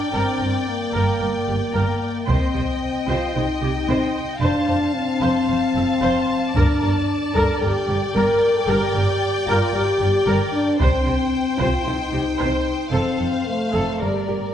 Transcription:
Already playing: french horn section D4, violin section D5 G5
0.13 double bass section G1, cello section G2, french horn section C4, viola section A#4
0.40 double bass section G1, cello section G2, viola section A#4
0.69 french horn section A#3
0.94 double bass section G1, cello section G2, viola section A#4
1.21 double bass section G1, cello section G2, viola section A#4
1.48 double bass section G1, cello section G2, viola section G4
1.74 double bass section G1, cello section G2, viola section A#4
2.27 double bass section C2, cello section C3, french horn section C4, viola section C5, violin section D#5 G5, taiko
2.55 double bass section C2, cello section C3, viola section C5
3.08 double bass section C2, cello section C3, french horn section F4, viola section C5
3.35 double bass section C2, cello section C3, french horn section D#4, viola section C5
3.62 double bass section C2, cello section C3, viola section G4
3.88 double bass section C2, cello section C3, viola section C5
4.40 double bass section F1, cello section F2, french horn section D4, viola section C5, violin section F5 A5
4.68 double bass section F1, cello section F2, viola section C5
4.94 french horn section C4
5.21 double bass section F1, cello section F2, viola section C5
5.49 double bass section F1, cello section F2, viola section C5
5.75 double bass section F1, cello section F2, viola section A4
6.02 double bass section F1, cello section F2, viola section C5
6.53 double bass section G1, cello section G2, french horn section D4, viola section A#4, violin section D5, taiko
6.82 double bass section G1, cello section G2, viola section A#4
7.35 double bass section G1, cello section G2, french horn section A4, viola section A#4, taiko
7.61 double bass section G1, cello section G2, french horn section G4, viola section A#4, violin section G5
7.88 double bass section G1, cello section G2, viola section G4
8.14 double bass section G1, cello section G2, french horn section A#4, viola section A#4
8.56 french horn section A4
8.68 double bass section G1, cello section G2, french horn section G4, viola section A#4
8.95 double bass section G1, cello section G2, viola section A#4
9.46 double bass section G1, cello section G2, french horn section F4, viola section A#4
9.73 double bass section G1, cello section G2, french horn section G4, viola section A#4
10.00 double bass section G1, cello section G2, viola section G4
10.27 double bass section G1, cello section G2, viola section A#4
10.52 french horn section D4
10.79 double bass section C2, cello section C3, french horn section C4, violin section C5 G5, viola section C5, taiko
11.06 double bass section C2, cello section C3, viola section C5
11.58 double bass section C2, cello section C3, french horn section F4, viola section C5, taiko
11.85 double bass section C2, cello section C3, french horn section D#4, viola section C5
12.13 double bass section C2, cello section C3, viola section G4
12.39 double bass section C2, cello section C3, viola section C5
12.91 double bass section F1, cello section F2, french horn section C4, viola section A4, violin section F5
13.18 double bass section F1, cello section F2, viola section A4
13.46 french horn section A3
13.73 double bass section F1, cello section F2, viola section A4
14.01 double bass section G1, cello section G2, french horn section G3, viola section A#4, violin section A#4 D5
14.28 double bass section G1, cello section G2, viola section G4

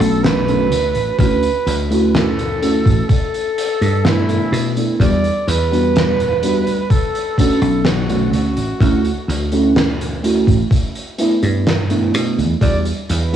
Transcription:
Already playing: fm electric piano A3 C#4 D4 F#4, flugelhorn A4
0.00 slap bass B1, closed hi-hat
0.24 flugelhorn B4, snare, closed hi-hat
0.48 fm electric piano A3 C#4 D4 F#4, closed hi-hat
0.71 slap bass D2, closed hi-hat
0.95 slap bass A1, closed hi-hat
1.19 slap bass D2, fm electric piano A3 C#4 E4 F#4, flugelhorn B4, kick, closed hi-hat
1.43 closed hi-hat
1.67 slap bass D2, closed hi-hat
1.90 fm electric piano A3 C#4 E4 F#4, closed hi-hat
2.07 flugelhorn B4
2.15 flugelhorn A4, snare, closed hi-hat
2.39 closed hi-hat
2.62 fm electric piano A3 C#4 E4 F#4, closed hi-hat
2.86 slap bass A1, kick, closed hi-hat
3.09 flugelhorn A4, kick, closed hi-hat
3.34 closed hi-hat
3.58 closed hi-hat
3.81 slap bass G2, closed hi-hat
4.04 fm electric piano A3 B3 D4 E4, flugelhorn E4, snare, closed hi-hat
4.28 fm electric piano A3 B3 D4 E4, closed hi-hat
4.52 slap bass B2, closed hi-hat
4.76 fm electric piano A3 B3 D4 E4, closed hi-hat
5.00 slap bass E2, fm electric piano G3 B3 D4 F#4, flugelhorn D5, kick, closed hi-hat
5.24 closed hi-hat
5.48 slap bass E2, flugelhorn B4, closed hi-hat
5.71 fm electric piano G3 B3 D4 F#4, closed hi-hat
5.95 snare, closed hi-hat
6.20 closed hi-hat
6.42 fm electric piano G3 B3 D4 F#4, closed hi-hat
6.67 slap bass D2, closed hi-hat
6.90 flugelhorn A4, kick, closed hi-hat
7.15 closed hi-hat
7.38 fm electric piano A3 C#4 D4 F#4, flugelhorn A4, kick, closed hi-hat
7.62 slap bass B1, closed hi-hat
7.85 flugelhorn F#4, snare, closed hi-hat
8.09 fm electric piano A3 C#4 D4 F#4, closed hi-hat
8.33 slap bass D2, flugelhorn F#4, closed hi-hat
8.57 slap bass A1, closed hi-hat
8.80 slap bass D2, fm electric piano A3 C#4 E4 F#4, kick, closed hi-hat
9.05 closed hi-hat
9.28 slap bass D2, closed hi-hat
9.52 fm electric piano A3 C#4 E4 F#4, closed hi-hat
9.76 snare, closed hi-hat
10.01 closed hi-hat
10.23 fm electric piano A3 C#4 E4 F#4, closed hi-hat
10.47 slap bass A1, kick, closed hi-hat
10.71 kick, closed hi-hat
10.95 closed hi-hat
11.18 fm electric piano A3 B3 D4 E4, closed hi-hat
11.43 slap bass G2, closed hi-hat
11.67 snare, closed hi-hat
11.90 fm electric piano A3 B3 D4 E4, closed hi-hat
12.14 slap bass B2, closed hi-hat
12.38 slap bass E2, closed hi-hat
12.61 slap bass E2, fm electric piano G3 B3 D4 F#4, flugelhorn D5, kick, closed hi-hat
12.85 closed hi-hat
13.09 slap bass E2, flugelhorn B4, closed hi-hat
13.32 fm electric piano G3

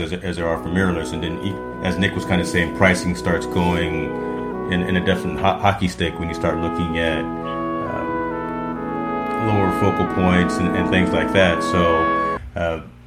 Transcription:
0.34 tuba B1, trombone F#3, euphonium B3, french horn section D#4, cornet G#4
0.81 cornet A4
1.27 cornet B4
1.73 trombone E3, french horn section E4
2.20 trombone D#3
2.67 trombone C#3
3.10 trombone D#3, euphonium B3, french horn section F#4, cornet B4
3.58 french horn section F#4
4.04 french horn section G#4
4.52 trombone F#3, euphonium A3, cornet F#4, french horn section F#4
6.01 tuba E2, trombone E3, euphonium B3, french horn section E4, cornet G#4
7.43 cornet C#5
7.87 french horn section D#4, cornet B4
8.31 cornet A4
8.75 trombone E3, euphonium A3, french horn section C#4, cornet G#4
10.07 trombone A3, euphonium B3, french horn section D#4, cornet F#4
10.96 cornet A4
11.42 tuba E2, trombone G#3, euphonium B3, french horn section E4, cornet C#5

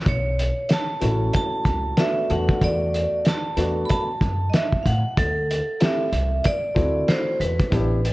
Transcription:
0.06 upright bass B1, vibraphone C#5, kick, closed hi-hat
0.39 closed hi-hat
0.69 vibraphone A5, snare, closed hi-hat
1.00 upright bass A1, upright piano A3 C#4 E4 F#4, closed hi-hat
1.33 vibraphone A5, kick, closed hi-hat
1.65 upright bass C#2, kick, closed hi-hat
1.97 upright piano A3 B3 D4 F#4, vibraphone E5, snare, closed hi-hat
2.30 upright bass E2, upright piano A3 B3 D4 F#4, vibraphone F#5, closed hi-hat
2.49 kick
2.61 upright bass E2, vibraphone D5, kick, closed hi-hat
2.94 closed hi-hat
3.25 vibraphone A5, snare, closed hi-hat
3.57 upright bass E2, upright piano A3 B3 D4 F#4, closed hi-hat
3.85 vibraphone B5, closed hi-hat
3.90 vibraphone A5, kick
4.21 upright bass F#2, kick, closed hi-hat
4.50 vibraphone D#5, closed hi-hat
4.54 vibraphone E5, snare
4.72 kick
4.83 upright bass A2, vibraphone F5 F#5, kick, closed hi-hat
5.17 upright bass D2, vibraphone A4, kick, closed hi-hat
5.51 closed hi-hat
5.80 upright piano A3 C4 E4 G4, vibraphone E5, snare, closed hi-hat
6.13 upright bass C2, closed hi-hat
6.44 vibraphone D5, kick, closed hi-hat
6.75 upright bass D2, upright piano A3 C4 E4 F#4, kick, closed hi-hat
7.08 vibraphone C5, snare, closed hi-hat
7.40 upright bass E2, vibraphone B4, closed hi-hat
7.60 kick, closed hi-hat
7.71 upright bass A1, upright piano B3 D4 E4 G4, kick, closed hi-hat
8.05 closed hi-hat

